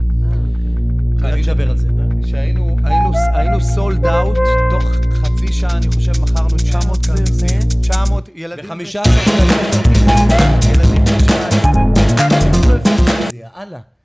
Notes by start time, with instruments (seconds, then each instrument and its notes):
Already playing: detuned saw bass A#1
0.10 shaker
0.22 shaker
0.32 shaker
0.45 shaker
0.54 shaker
0.67 shaker
0.76 shaker
0.89 shaker
0.99 shaker
1.12 shaker
1.21 shaker
1.34 shaker
1.44 shaker
1.56 shaker
1.66 shaker
1.79 shaker
1.88 detuned saw bass A#1, shaker
2.01 shaker
2.11 shaker
2.23 shaker
2.33 shaker
2.46 shaker
2.56 shaker
2.68 shaker
2.78 shaker
2.91 flute G#5, shaker
3.00 shaker
3.13 flute F5, shaker
3.23 shaker
3.35 flute F5, shaker
3.45 flute F5, shaker
3.58 shaker
3.68 shaker
3.81 shaker
3.90 shaker
4.03 flute C5, shaker
4.12 flute C5, shaker
4.26 shaker
4.34 flute C5, shaker
4.48 shaker
4.58 shaker
4.71 shaker
4.80 shaker
4.93 shaker
5.03 shaker
5.15 shaker
5.25 shaker
5.37 shaker
5.47 shaker
5.60 shaker
5.69 shaker
5.82 shaker
5.92 shaker
6.04 shaker
6.14 shaker
6.27 shaker
6.37 shaker
6.49 shaker
6.59 shaker
6.71 shaker
6.81 shaker
6.94 shaker
7.03 shaker
7.16 shaker
7.26 shaker
7.39 shaker
7.48 shaker
7.61 shaker
7.70 shaker
7.83 shaker
7.93 shaker
8.05 shaker
9.04 detuned saw bass A#1, picked electric bass A#2, kick, closed hi-hat, crash, shaker
9.26 picked electric bass G#3, snare, open hi-hat, shaker
9.39 picked electric bass F3, kick, shaker
9.50 snare, clap, closed hi-hat, shaker
9.62 snare
9.72 picked electric bass G#2, closed hi-hat, shaker
9.85 picked electric bass A#2, kick, shaker
9.95 detuned saw bass A#1, picked electric bass G#2, closed hi-hat, shaker
10.07 flute G#5, snare
10.17 picked electric bass G#3, closed hi-hat, shaker
10.29 flute F5, snare, shaker
10.39 picked electric bass D3, snare, clap, closed hi-hat, shaker
10.62 detuned saw bass A#1, picked electric bass G#2, closed hi-hat, shaker
10.74 kick, shaker
10.83 detuned saw bass A#1, picked electric bass G#2, kick, closed hi-hat, shaker
10.96 kick
11.06 snare, closed hi-hat, shaker
11.19 kick, shaker
11.29 snare, clap, closed hi-hat, shaker
11.41 closed hi-hat
11.51 picked electric bass G#2, snare, closed hi-hat, shaker
11.64 picked electric bass D3, flute G#5, kick, shaker
11.73 detuned saw bass F1, picked electric bass G#2, flute G#5, shaker
11.96 detuned saw bass G#1, snare, closed hi-hat, shaker
12.08 picked electric bass A#2, shaker
12.18 picked electric bass D3, flute F5, clap, closed hi-hat, shaker
12.30 flute F5, snare, closed hi-hat
12.41 detuned saw bass F1, shaker
12.53 picked electric bass F3, closed hi-hat, shaker
12.63 detuned saw bass A#1, picked electric bass A#2, kick, closed hi-hat, shaker
12.85 picked electric bass G#3, snare, open hi-hat, shaker
12.98 picked electric bass F3, kick, shaker
13.07 snare, clap, closed hi-hat, shaker
13.20 snare